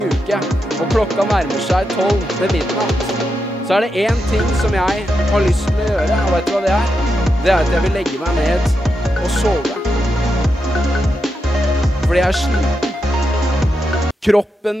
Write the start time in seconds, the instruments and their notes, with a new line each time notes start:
Already playing: ambient pad C#3 C4 D#4 F4, grand piano C#3 C4 F4 D#5, riser
0.02 synth arpeggio sound C5
0.11 synth arpeggio sound C4, kick, snare, closed hi-hat
0.22 synth arpeggio sound D#4
0.31 supersaw synth G#3 C#4 F4 C5 D#5, synth arpeggio sound C4, closed hi-hat
0.42 synth arpeggio sound F4, snare, closed hi-hat
0.51 synth arpeggio sound C4, kick, closed hi-hat
0.62 supersaw synth G#3 C#4 F4 A#4 F5, synth arpeggio sound G#4, closed hi-hat
0.71 ambient pad A#2 A#3 C#4 G#4, synth arpeggio sound A#3, snare, closed hi-hat
0.74 closed hi-hat
0.77 closed hi-hat
0.82 synth arpeggio sound C#5
0.88 grand piano A#2 A#3 G#4, supersaw synth G#3 C#4 F4 A#4 F5, synth arpeggio sound A#3, kick, snare, closed hi-hat
0.92 grand piano C#5
1.02 synth arpeggio sound F4
1.10 synth arpeggio sound A#3, snare, closed hi-hat
1.21 supersaw synth G#3 C#4 F4 A#4 G#5, synth arpeggio sound G#4, closed hi-hat
1.30 synth arpeggio sound A#3, kick, snare, closed hi-hat
1.41 synth arpeggio sound A#4, closed hi-hat
1.48 grand piano A#2 A#3 G#4, supersaw synth G#3 C#4 F4 A#4 F5, synth arpeggio sound A#3, snare, closed hi-hat
1.52 grand piano C#5, closed hi-hat
1.57 closed hi-hat
1.61 synth arpeggio sound C#5
1.70 synth arpeggio sound A#3, kick, snare, closed hi-hat
1.81 synth arpeggio sound F4
1.90 supersaw synth G#3 C#4 F4 A#4 F5, synth arpeggio sound A#3, snare, closed hi-hat
2.01 synth arpeggio sound G#4, closed hi-hat
2.10 synth arpeggio sound A#3, kick, snare, closed hi-hat
2.21 supersaw synth G#3 C#4 F4 A#4 F5, synth arpeggio sound A#4, closed hi-hat
2.30 synth arpeggio sound A#3, snare, closed hi-hat
2.33 closed hi-hat
2.36 closed hi-hat
2.41 synth arpeggio sound C#5
2.48 grand piano A#2 A#3 G#4, supersaw synth G#3 C#4 F4 A#4 F5, synth arpeggio sound A#3, kick, snare, closed hi-hat
2.52 grand piano C#5
2.61 synth arpeggio sound F4, snare
2.69 synth arpeggio sound A#3, snare, closed hi-hat
2.80 supersaw synth G#3 C#4 F4 A#4 G#5, synth arpeggio sound G#4, snare, closed hi-hat
2.89 kick, snare, closed hi-hat
3.00 synth arpeggio sound A#4, snare, closed hi-hat
3.08 grand piano A#2 A#3 G#4 C#5, supersaw synth G#3 C#4 F4 A#4 F5, synth arpeggio sound A#3, snare, closed hi-hat
3.13 closed hi-hat
3.16 closed hi-hat
3.20 synth arpeggio sound C#5, snare
4.09 detuned saw bass C#2, supersaw synth G#3 C#4 F4 C5 D#5, synth arpeggio sound C4, digital synth lead D#5, kick, closed hi-hat, crash, impact
4.20 synth arpeggio sound D#4
4.28 synth arpeggio sound C4, closed hi-hat
4.39 detuned saw bass C#2, supersaw synth G#3 C#4 F4 C5 F5, synth arpeggio sound F4, digital synth lead F5, high woodblock
4.48 synth arpeggio sound C4, closed hi-hat
4.59 synth arpeggio sound G#4, high woodblock
4.68 detuned saw bass C#2, supersaw synth G#3 C#4 F4 C5 D#5, synth arpeggio sound C4, digital synth lead D#5, kick, closed hi-hat
4.79 synth arpeggio sound C5
4.88 synth arpeggio sound C4, snare, closed hi-hat
4.99 synth arpeggio sound D#4
5.08 detuned saw bass C#2, supersaw synth G#3 C#4 F4 C5 D#5, synth arpeggio sound C4, digital synth lead D#5, closed hi-hat
5.19 synth arpeggio sound F4, soft synth lead D#5
5.28 synth arpeggio sound C4, soft synth lead D#5, closed hi-hat
5.39 detuned saw bass C#2, supersaw synth G#3 C#4 F4 C5 D#5, synth arpeggio sound G#4, digital synth lead D#5
5.48 synth arpeggio sound C4, kick, open hi-hat
5.59 synth arpeggio sound C5
5.67 detuned saw bass C#2, supersaw synth G#3 C#4 F4 C5 D#5, synth arpeggio sound C4, soft synth lead D#5, digital synth lead D#5, kick, closed hi-hat
5.79 synth arpeggio sound D#4
5.87 synth arpeggio sound C4, kick, closed hi-hat
5.98 detuned saw bass C#2, supersaw synth G#3 C#4 F4 C5 F5, synth arpeggio sound F4, soft synth lead F5, digital synth lead F5, high woodblock
6.07 synth arpeggio sound C4, closed hi-hat
6.18 synth arpeggio sound G#4, high woodblock
6.27 detuned saw bass C#2, supersaw synth G#3 C#4 F4 C5 D#5, synth arpeggio sound C4, digital synth lead D#5, closed hi-hat
6.38 synth arpeggio sound C5
6.47 synth arpeggio sound C4, soft synth lead F5, snare, closed hi-hat
6.58 synth arpeggio sound D#4, soft synth lead F5
6.67 detuned saw bass C#2, supersaw synth G#3 C#4 F4 C5 D#5, synth arpeggio sound C4, digital synth lead D#5, closed hi-hat
6.78 synth arpeggio sound F4, soft synth lead A#5
6.87 synth arpeggio sound C4, closed hi-hat
6.98 detuned saw bass A#1, supersaw synth G#3 C#4 F4 A#4 F5, synth arpeggio sound G#4, digital synth lead F5
7.07 synth arpeggio sound A#3, open hi-hat
7.18 synth arpeggio sound C#5
7.26 detuned saw bass A#1, supersaw synth G#3 C#4 F4 A#4 F5, synth arpeggio sound A#3, kick, closed hi-hat
7.38 synth arpeggio sound F4
7.46 synth arpeggio sound A#3, closed hi-hat
7.57 detuned saw bass A#1, supersaw synth G#3 C#4 F4 A#4 G#5, synth arpeggio sound G#4, digital synth lead G#5, high woodblock
7.66 synth arpeggio sound A#3, closed hi-hat
7.77 synth arpeggio sound A#4, high woodblock
7.86 detuned saw bass A#1, supersaw synth G#3 C#4 F4 A#4 F5, synth arpeggio sound A#3, digital synth lead F5, kick, closed hi-hat
7.97 synth arpeggio sound C#5
8.06 synth arpeggio sound A#3, snare, closed hi-hat
8.17 synth arpeggio sound F4
8.26 detuned saw bass A#1, supersaw synth G#3 C#4 F4 A#4 F5, synth arpeggio sound A#3, digital synth lead F5, closed hi-hat
8.37 synth arpeggio sound G#4, soft synth lead D#5
8.46 synth arpeggio sound A#3, soft synth lead D#5, closed hi-hat
8.57 detuned saw bass A#1, supersaw synth G#3 C#4 F4 A#4 F5, synth arpeggio sound A#4, digital synth lead F5
8.65 synth arpeggio sound A#3, kick, open hi-hat
8.77 synth arpeggio sound C#5
8.85 detuned saw bass A#1, supersaw synth G#3 C#4 F4 A#4 F5, synth arpeggio sound A#3, soft synth lead D#5, digital synth lead F5, kick, closed hi-hat
8.96 synth arpeggio sound F4
9.05 synth arpeggio sound A#3, soft synth lead C#5, kick, closed hi-hat
9.16 detuned saw bass A#1, supersaw synth G#3 C#4 F4 A#4 G#5, synth arpeggio sound G#4, soft synth lead C#5, digital synth lead G#5, high woodblock
9.25 synth arpeggio sound A#3, closed hi-hat
9.36 synth arpeggio sound A#4, high woodblock
9.45 detuned saw bass A#1, supersaw synth G#3 C#4 F4 A#4 F5, synth arpeggio sound A#3, digital synth lead F5, closed hi-hat
9.56 synth arpeggio sound C#5
9.65 synth arpeggio sound A#3, snare, closed hi-hat
9.76 synth arpeggio sound F4, soft synth lead G#4
9.85 detuned saw bass A#1, supersaw synth G#3 C#4 F4 A#4 F5, synth arpeggio sound A#3, soft synth lead G#4, digital synth lead F5, closed hi-hat
9.96 synth arpeggio sound G#4
10.05 synth arpeggio sound A#3, closed hi-hat
10.16 detuned saw bass A#1, supersaw synth G#3 C#4 F4 A#4 F5, synth arpeggio sound A#4, digital synth lead F5
10.24 synth arpeggio sound A#3, open hi-hat
10.35 synth arpeggio sound C#5
10.44 detuned saw bass C#2, supersaw synth G#3 C#4 F4 C5 D#5, synth arpeggio sound C4, digital synth lead D#5, kick, closed hi-hat
10.55 synth arpeggio sound D#4
10.64 synth arpeggio sound C4, closed hi-hat
10.75 detuned saw bass C#2, supersaw synth G#3 C#4 F4 C5 F5, synth arpeggio sound F4, digital synth lead F5, high woodblock
10.84 synth arpeggio sound C#4, closed hi-hat
10.95 synth arpeggio sound G#4, high woodblock
11.04 detuned saw bass C#2, supersaw synth G#3 C#4 F4 C5 D#5, synth arpeggio sound C4, digital synth lead D#5, kick, closed hi-hat
11.15 synth arpeggio sound C5
11.24 synth arpeggio sound C4, snare, closed hi-hat
11.35 synth arpeggio sound D#4
11.44 detuned saw bass C#2, supersaw synth G#3 C#4 F4 C5 D#5, synth arpeggio sound C4, digital synth lead D#5, closed hi-hat
11.55 synth arpeggio sound F4, soft synth lead D#5
11.63 synth arpeggio sound C#4, soft synth lead D#5, closed hi-hat
11.74 detuned saw bass C#2, supersaw synth G#3 C#4 F4 C5 D#5, synth arpeggio sound G#4, digital synth lead D#5
11.83 synth arpeggio sound C4, kick, open hi-hat
11.94 synth arpeggio sound C5
12.03 detuned saw bass C#2, supersaw synth G#3 C#4 F4 C5 D#5, synth arpeggio sound C4, soft synth lead D#5, digital synth lead D#5, kick, closed hi-hat
12.14 synth arpeggio sound D#4
12.23 synth arpeggio sound C4, kick, closed hi-hat
12.34 detuned saw bass C#2, supersaw synth G#3 C#4 F4 C5 F5, synth arpeggio sound F4, soft synth lead F5, digital synth lead F5, high woodblock
12.43 synth arpeggio sound C#4, closed hi-hat
12.54 synth arpeggio sound G#4, high woodblock
12.63 detuned saw bass C#2, supersaw synth G#3 C#4 F4 C5 D#5, synth arpeggio sound C4, digital synth lead D#5, closed hi-hat
12.74 synth arpeggio sound C5
12.83 synth arpeggio sound C4, soft synth lead F5, snare, closed hi-hat
12.94 synth arpeggio sound D#4, soft synth lead F5
13.03 detuned saw bass C#2, supersaw synth G#3 C#4 F4 C5 D#5, synth arpeggio sound C4, digital synth lead D#5, closed hi-hat
13.14 synth arpeggio sound F4, soft synth lead A#5
13.22 synth arpeggio sound C#4, closed hi-hat
13.33 detuned saw bass C#2, supersaw synth G#3 C#4 F4 C5 D#5, synth arpeggio sound G#4, digital synth lead D#5
13.42 synth arpeggio sound C4, open hi-hat
13.53 synth arpeggio sound C5
13.62 detuned saw bass D#2, synth arpeggio sound A#3, supersaw synth A#3 D#4 F#4 C#5 D#5, digital synth lead D#5, kick, closed hi-hat
13.73 synth arpeggio sound D#4
13.82 synth arpeggio sound A#3, closed hi-hat
13.93 detuned saw bass D#2, supersaw synth A#3 D#4 F#4 C#5 F5, synth arpeggio sound F#4, digital synth lead F5, high woodblock
14.02 synth arpeggio sound C#4, closed hi-hat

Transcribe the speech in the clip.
uke, og klokka nærmer seg tolv ved midnatt, så er det én ting som jeg har lyst til å gjøre. Og vet du hva det er? Det er at jeg vil legge meg ned og sove. Fordi jeg er sliten. Kroppen